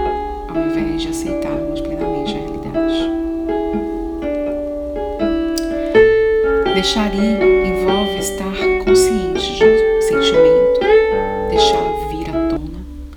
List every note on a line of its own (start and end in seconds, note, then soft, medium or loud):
0.00 1.53 G#4 medium
0.05 0.74 E2 medium
0.54 2.74 E4 soft
0.78 1.47 G#3 medium
1.26 2.97 D4 soft
1.53 2.21 E2 medium
2.01 2.97 G#4 soft
2.26 2.95 G#3 medium
2.74 4.25 E4 soft
3.00 3.68 E2 medium
3.49 4.94 G#4 soft
3.73 4.42 G#3 medium
4.22 5.69 D4 soft
4.46 5.15 E2 medium
4.96 5.19 G#4 soft
5.19 5.89 G#3 medium
5.19 5.94 E4 medium
5.70 5.92 D4 soft
5.94 6.63 A2 medium
5.94 6.65 A4 medium
6.43 8.86 C#4 soft
6.66 7.37 E3 medium
6.66 7.40 G4 medium
7.18 10.11 G3 soft
7.41 8.11 E2 medium
7.41 7.88 F#4 medium
7.88 8.61 G4 medium
8.18 8.85 E3 medium
8.61 8.76 F#4 medium
8.87 9.58 A2 medium
8.87 9.35 F#4 medium
9.35 10.35 G4 medium
9.61 10.32 A3 medium
9.61 10.34 A4 medium
10.12 11.81 C#4 soft
10.34 10.81 B4 medium
10.38 11.06 E2 medium
10.81 11.55 A4 loud
11.11 11.57 G2 medium
11.56 11.84 F#2 medium
11.56 12.57 G#4 medium
11.85 12.53 E2 medium
12.33 12.57 E4 soft